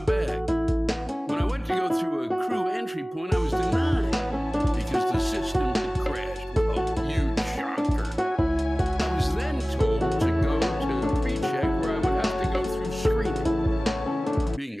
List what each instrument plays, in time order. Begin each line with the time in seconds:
0.08 808-style bass A1, nylon-string guitar A4, kick, closed hi-hat
0.28 nylon-string guitar F#4, closed hi-hat
0.48 808-style bass A1, nylon-string guitar E4, closed hi-hat
0.68 808-style bass A1, kick, closed hi-hat
0.89 nylon-string guitar B3, snare, closed hi-hat
1.09 nylon-string guitar C#4, closed hi-hat
1.29 nylon-string guitar D4, closed hi-hat
1.40 808-style bass A1, kick
1.49 closed hi-hat
1.70 nylon-string guitar F#4
1.90 nylon-string guitar E4
2.30 nylon-string guitar F#4
2.51 nylon-string guitar F#4
3.32 808-style bass A1, string section E4 C#5 A5, nylon-string guitar A4, kick, closed hi-hat, crash
3.52 nylon-string guitar F#4, closed hi-hat
3.63 closed hi-hat
3.72 808-style bass E2, nylon-string guitar E4, closed hi-hat
3.93 808-style bass A1, kick
4.13 nylon-string guitar B3, snare, closed hi-hat
4.33 nylon-string guitar C#4
4.53 nylon-string guitar D4, closed hi-hat
4.60 808-style bass A1, kick, closed hi-hat
4.67 closed hi-hat
4.74 closed hi-hat
4.80 closed hi-hat
4.87 closed hi-hat
4.94 nylon-string guitar F#4, string section F#4, closed hi-hat
5.14 808-style bass F#1, nylon-string guitar E4, kick
5.34 closed hi-hat
5.54 808-style bass F#1, nylon-string guitar F#4, kick, closed hi-hat
5.75 nylon-string guitar F#4, snare, closed hi-hat
5.95 808-style bass F#1, kick, closed hi-hat
6.06 cross-stick
6.15 closed hi-hat
6.36 closed hi-hat
6.56 808-style bass A1, string section E4 C#5, nylon-string guitar A4, kick, closed hi-hat
6.76 nylon-string guitar F#4, closed hi-hat
6.87 closed hi-hat
6.97 808-style bass A1, nylon-string guitar E4, closed hi-hat
7.17 808-style bass A1, kick
7.37 nylon-string guitar B3, snare, closed hi-hat
7.57 nylon-string guitar C#4
7.78 nylon-string guitar D4, closed hi-hat
7.85 closed hi-hat
7.89 808-style bass A1, kick, closed hi-hat
7.98 closed hi-hat
8.05 closed hi-hat
8.12 closed hi-hat
8.18 nylon-string guitar F#4, string section G#5, closed hi-hat
8.39 808-style bass C#2, nylon-string guitar E4, kick
8.59 closed hi-hat
8.79 808-style bass C#2, nylon-string guitar F#4, kick, closed hi-hat
8.86 closed hi-hat
8.93 closed hi-hat
8.99 nylon-string guitar F#4, snare, closed hi-hat
9.20 808-style bass C#2, kick, closed hi-hat
9.31 closed hi-hat
9.40 closed hi-hat
9.60 open hi-hat
9.80 808-style bass A1, grand piano C#3, nylon-string guitar A4, string section A5, kick, closed hi-hat
10.01 grand piano E3, nylon-string guitar F#4, closed hi-hat
10.12 closed hi-hat
10.20 808-style bass E2, grand piano A3, nylon-string guitar E4, closed hi-hat
10.41 808-style bass A1, grand piano C#4, kick
10.61 nylon-string guitar B3, grand piano C#5, snare, closed hi-hat
10.82 nylon-string guitar C#4, grand piano C#4
11.02 grand piano A3, nylon-string guitar D4, closed hi-hat
11.09 808-style bass A1, kick, closed hi-hat
11.16 closed hi-hat
11.22 grand piano E3, closed hi-hat
11.29 closed hi-hat
11.36 closed hi-hat
11.42 grand piano C#3, nylon-string guitar F#4, string section F#4 A5, closed hi-hat
11.63 808-style bass F#1, grand piano F#3, nylon-string guitar E4, kick
11.83 grand piano A3, closed hi-hat
12.03 808-style bass F#1, grand piano C#4, nylon-string guitar F#4, kick, closed hi-hat
12.24 nylon-string guitar F#4, grand piano C#5, snare, closed hi-hat
12.44 808-style bass F#1, grand piano C#4, kick, closed hi-hat
12.55 cross-stick
12.64 grand piano A3, closed hi-hat
12.84 grand piano F#3, closed hi-hat
13.05 808-style bass A1, grand piano C#3, string section E4 A5, nylon-string guitar A4, kick, closed hi-hat
13.25 grand piano E3, nylon-string guitar F#4, closed hi-hat
13.36 closed hi-hat
13.45 808-style bass A1, grand piano A3, nylon-string guitar E4, closed hi-hat
13.66 808-style bass A1, grand piano C#4, kick
13.86 nylon-string guitar B3, grand piano C#5, snare, closed hi-hat
14.06 nylon-string guitar C#4, grand piano C#4
14.26 grand piano A3, nylon-string guitar D4, closed hi-hat
14.33 closed hi-hat
14.37 808-style bass A1, kick, closed hi-hat
14.47 grand piano E3, closed hi-hat
14.54 closed hi-hat